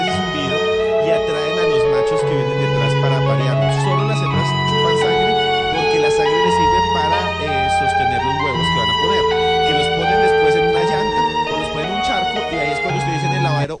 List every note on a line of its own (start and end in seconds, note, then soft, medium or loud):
0.00 0.12 A2 soft
0.00 2.22 G#3 soft
0.00 2.23 F#4 soft
0.00 0.79 G#4 soft
0.00 1.15 C#5 soft
0.08 2.24 F#2 soft
0.08 0.81 D#5 medium
0.46 2.23 A3 soft
0.79 1.85 G#4 soft
0.79 1.15 E5 medium
1.14 3.25 C#5 soft
1.14 1.86 D#5 medium
1.51 2.23 A4 soft
1.85 2.90 G#4 soft
1.85 2.20 C#5 medium
2.19 4.35 C#2 medium
2.19 3.27 B4 medium
2.57 6.47 G#3 soft
2.91 3.60 G#4 soft
3.26 3.41 C#5 medium
3.26 5.36 C#5 soft
3.40 3.54 D#5 medium
3.52 3.63 E5 medium
3.61 5.01 G#4 soft
3.61 3.70 F#5 medium
3.69 3.78 G#5 medium
3.77 3.85 A5 medium
3.84 3.93 B5 medium
3.91 4.00 C#6 medium
3.96 6.46 E4 soft
3.96 4.08 D#6 medium
4.06 4.16 E6 medium
4.15 4.27 D#6 medium
4.26 4.32 C#6 medium
4.31 6.46 F#2 medium
4.31 5.03 B5 medium
4.66 6.45 A3 soft
5.02 6.07 G#4 soft
5.02 5.73 F#5 medium
5.38 6.45 C#5 soft
5.72 6.45 A4 soft
5.72 6.27 G#5 medium
6.08 7.81 G#4 soft
6.25 6.45 B5 medium
6.43 8.58 F2 soft
6.43 7.13 A#5 medium
6.77 8.58 G#3 soft
7.12 8.18 G4 soft
7.12 7.48 D#5 medium
7.47 8.58 D#5 soft
7.47 8.20 G5 medium
7.83 8.58 G#4 soft
8.19 9.28 G4 soft
8.19 8.41 A#5 medium
8.40 8.55 C6 medium
8.54 10.76 E2 soft
8.54 9.32 B5 medium
8.92 10.77 A3 soft
9.29 10.36 G4 soft
9.29 10.02 F#5 medium
9.66 10.77 D5 soft
10.01 10.77 A4 soft
10.01 10.77 G5 medium
10.37 10.76 G4 soft
10.74 12.93 D#2 soft
10.74 11.48 A#5 medium
11.11 12.93 A#3 soft
11.47 12.51 G#4 soft
11.47 11.86 D#5 medium
11.82 13.64 C#5 soft
11.82 12.37 F#5 medium
12.18 12.92 A#4 soft
12.36 12.54 D#5 medium
12.53 13.61 G#4 soft
12.53 12.90 F5 medium
12.89 13.64 C#2 medium
12.89 13.60 G#5 medium
13.24 13.64 B3 soft
13.61 13.64 E5 medium